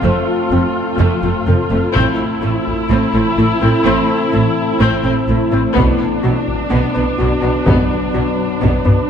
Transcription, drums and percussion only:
1.96 taiko
2.67 taiko
5.76 taiko
6.48 taiko
7.67 taiko
8.62 taiko
8.86 taiko low-mid

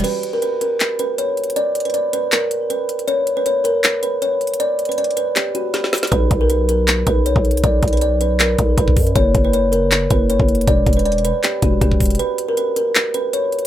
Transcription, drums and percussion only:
0.04 closed hi-hat, crash
0.23 closed hi-hat
0.42 closed hi-hat
0.61 closed hi-hat
0.80 clap, closed hi-hat
0.99 closed hi-hat
1.18 closed hi-hat
1.37 closed hi-hat
1.44 closed hi-hat
1.50 closed hi-hat
1.56 closed hi-hat
1.75 closed hi-hat
1.80 closed hi-hat
1.85 closed hi-hat
1.90 closed hi-hat
1.94 closed hi-hat
2.13 closed hi-hat
2.32 clap, closed hi-hat
2.51 closed hi-hat
2.70 closed hi-hat
2.89 closed hi-hat
2.99 closed hi-hat
3.08 closed hi-hat
3.27 closed hi-hat
3.46 closed hi-hat
3.65 closed hi-hat
3.84 clap, closed hi-hat
4.03 closed hi-hat
4.22 closed hi-hat
4.41 closed hi-hat
4.47 closed hi-hat
4.54 closed hi-hat
4.60 closed hi-hat
4.79 closed hi-hat
4.85 closed hi-hat
4.92 closed hi-hat
4.98 closed hi-hat
5.04 closed hi-hat
5.11 closed hi-hat
5.17 closed hi-hat
5.36 clap, closed hi-hat
5.55 closed hi-hat
5.74 snare, closed hi-hat
5.84 snare
5.93 snare, closed hi-hat, open hi-hat
5.98 closed hi-hat
6.03 snare, closed hi-hat
6.07 closed hi-hat
6.12 kick, closed hi-hat
6.31 kick, closed hi-hat
6.50 closed hi-hat
6.69 closed hi-hat
6.88 clap, closed hi-hat
7.07 kick, closed hi-hat
7.26 closed hi-hat
7.36 kick
7.45 closed hi-hat
7.51 closed hi-hat
7.57 closed hi-hat
7.64 kick, closed hi-hat
7.83 kick, closed hi-hat
7.88 closed hi-hat
7.93 closed hi-hat
7.97 closed hi-hat
8.01 closed hi-hat
8.21 closed hi-hat
8.40 clap, closed hi-hat
8.58 kick, closed hi-hat
8.78 kick, closed hi-hat
8.88 kick
8.97 kick, closed hi-hat, open hi-hat
9.07 closed hi-hat
9.16 kick, closed hi-hat
9.35 kick, closed hi-hat
9.53 closed hi-hat
9.73 closed hi-hat
9.92 clap, closed hi-hat
10.10 kick, closed hi-hat
10.30 closed hi-hat
10.40 kick
10.49 closed hi-hat
10.55 closed hi-hat
10.61 closed hi-hat
10.68 kick, closed hi-hat
10.87 kick, closed hi-hat
10.93 closed hi-hat
10.99 closed hi-hat
11.05 closed hi-hat
11.12 closed hi-hat
11.18 closed hi-hat
11.25 closed hi-hat
11.43 clap, closed hi-hat
11.62 kick, closed hi-hat
11.81 kick, closed hi-hat
11.92 kick
12.00 kick, closed hi-hat, open hi-hat
12.06 closed hi-hat
12.10 closed hi-hat
12.15 closed hi-hat
12.19 closed hi-hat
12.38 closed hi-hat
12.57 closed hi-hat
12.76 closed hi-hat
12.95 clap, closed hi-hat
13.14 closed hi-hat
13.33 closed hi-hat
13.52 closed hi-hat
13.59 closed hi-hat

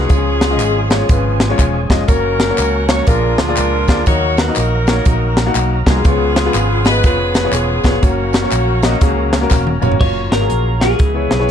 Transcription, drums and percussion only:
0.09 kick, closed hi-hat, tambourine
0.41 snare, closed hi-hat, tambourine
0.59 clap, closed hi-hat, tambourine
0.90 snare, closed hi-hat, tambourine
1.09 kick, closed hi-hat, tambourine
1.40 snare, closed hi-hat, tambourine
1.59 kick, clap, closed hi-hat, tambourine
1.90 kick, snare, closed hi-hat, tambourine
2.08 kick, closed hi-hat, tambourine
2.40 snare, closed hi-hat, tambourine
2.57 clap, closed hi-hat, tambourine
2.88 snare, closed hi-hat, tambourine
3.07 kick, closed hi-hat, tambourine
3.38 snare, closed hi-hat, tambourine
3.57 clap, closed hi-hat, tambourine
3.88 kick, snare, closed hi-hat, tambourine
4.06 kick, closed hi-hat, tambourine
4.37 snare, closed hi-hat, tambourine
4.56 clap, closed hi-hat, tambourine
4.87 snare, closed hi-hat, tambourine
5.05 kick, closed hi-hat, tambourine
5.37 snare, closed hi-hat, tambourine
5.55 clap, closed hi-hat, tambourine
5.86 kick, snare, closed hi-hat, tambourine
6.05 kick, closed hi-hat, tambourine
6.36 snare, closed hi-hat, tambourine
6.54 clap, closed hi-hat, tambourine
6.85 snare, closed hi-hat, tambourine
7.04 kick, closed hi-hat, tambourine
7.34 snare, closed hi-hat, tambourine
7.53 clap, closed hi-hat, tambourine
7.84 kick, snare, closed hi-hat, tambourine
8.03 kick, closed hi-hat, tambourine
8.33 snare, closed hi-hat, tambourine
8.52 clap, closed hi-hat, tambourine
8.82 snare, closed hi-hat, tambourine
9.01 kick, closed hi-hat, tambourine
9.33 snare, closed hi-hat, tambourine
9.51 kick, snare, clap, tambourine
9.67 high tom
9.82 mid tom, tambourine
9.92 floor tom
10.01 kick, crash
10.32 snare, closed hi-hat
10.50 closed hi-hat
10.81 snare, closed hi-hat
10.99 kick, closed hi-hat
11.31 snare, closed hi-hat

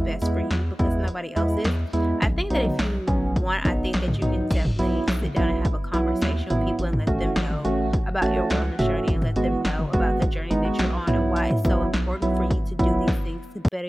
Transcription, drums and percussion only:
0.22 closed hi-hat
0.51 snare, closed hi-hat
0.79 kick, closed hi-hat
1.08 closed hi-hat
1.37 closed hi-hat
1.65 snare, closed hi-hat
1.93 closed hi-hat
2.22 kick, closed hi-hat
2.50 closed hi-hat
2.65 mid tom
2.79 snare, closed hi-hat
3.08 kick, closed hi-hat
3.36 kick, closed hi-hat
3.65 kick, closed hi-hat
3.93 snare, closed hi-hat
4.08 mid tom
4.22 closed hi-hat, mid tom
4.50 kick, closed hi-hat, crash
4.65 mid tom
4.79 closed hi-hat
5.08 snare, closed hi-hat
5.22 mid tom
5.36 kick, closed hi-hat
5.65 kick, closed hi-hat
5.94 closed hi-hat
6.22 snare, closed hi-hat
6.50 closed hi-hat, mid tom
6.79 closed hi-hat
6.93 mid tom
7.07 kick, closed hi-hat
7.36 snare, closed hi-hat
7.50 mid tom
7.65 closed hi-hat
7.93 kick, closed hi-hat
8.22 closed hi-hat
8.50 snare, closed hi-hat
8.79 closed hi-hat, mid tom
9.08 kick, closed hi-hat
9.22 mid tom
9.36 closed hi-hat
9.65 snare, closed hi-hat
9.79 mid tom
9.93 kick, closed hi-hat
10.22 kick, closed hi-hat
10.51 closed hi-hat
10.79 snare, closed hi-hat
11.07 closed hi-hat, mid tom
11.36 closed hi-hat
11.51 mid tom
11.65 kick, closed hi-hat
11.93 snare, closed hi-hat
12.22 closed hi-hat
12.50 kick, closed hi-hat
12.79 kick, closed hi-hat
13.08 kick, snare
13.65 kick, closed hi-hat

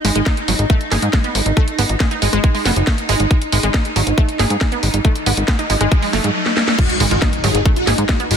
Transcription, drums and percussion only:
0.05 open hi-hat
0.16 closed hi-hat
0.26 kick, snare, closed hi-hat
0.37 closed hi-hat
0.48 open hi-hat
0.59 closed hi-hat
0.70 kick, closed hi-hat
0.81 closed hi-hat
0.92 snare, open hi-hat
1.02 closed hi-hat
1.13 kick, snare, closed hi-hat
1.24 closed hi-hat
1.35 open hi-hat
1.46 closed hi-hat
1.57 kick, closed hi-hat
1.68 closed hi-hat
1.79 open hi-hat
1.89 closed hi-hat
2.00 kick, snare, closed hi-hat
2.11 closed hi-hat
2.22 open hi-hat
2.33 closed hi-hat
2.44 kick, closed hi-hat
2.55 open hi-hat
2.65 snare, open hi-hat
2.76 closed hi-hat
2.87 kick, snare, closed hi-hat
2.98 closed hi-hat
3.09 open hi-hat
3.20 closed hi-hat
3.31 kick, closed hi-hat
3.42 closed hi-hat
3.52 open hi-hat
3.63 closed hi-hat
3.74 kick, snare, closed hi-hat
3.85 closed hi-hat
3.96 open hi-hat
4.07 closed hi-hat
4.18 kick, closed hi-hat
4.29 closed hi-hat
4.39 snare, open hi-hat
4.50 closed hi-hat
4.61 kick, snare, closed hi-hat
4.72 closed hi-hat
4.83 open hi-hat
4.94 closed hi-hat
5.05 kick, closed hi-hat
5.16 closed hi-hat
5.26 open hi-hat
5.37 closed hi-hat
5.48 kick, snare, closed hi-hat
5.59 closed hi-hat
5.70 open hi-hat
5.81 closed hi-hat
5.92 kick, closed hi-hat
6.02 open hi-hat
6.13 snare, open hi-hat
6.24 closed hi-hat
6.46 snare
6.57 snare
6.68 snare
6.79 kick, closed hi-hat, crash
6.89 closed hi-hat
7.00 open hi-hat
7.11 closed hi-hat
7.22 kick, snare, closed hi-hat
7.33 closed hi-hat
7.44 open hi-hat
7.55 closed hi-hat
7.66 kick, closed hi-hat
7.76 closed hi-hat
7.87 snare, open hi-hat
7.98 closed hi-hat
8.09 kick, snare, closed hi-hat
8.20 closed hi-hat
8.31 open hi-hat

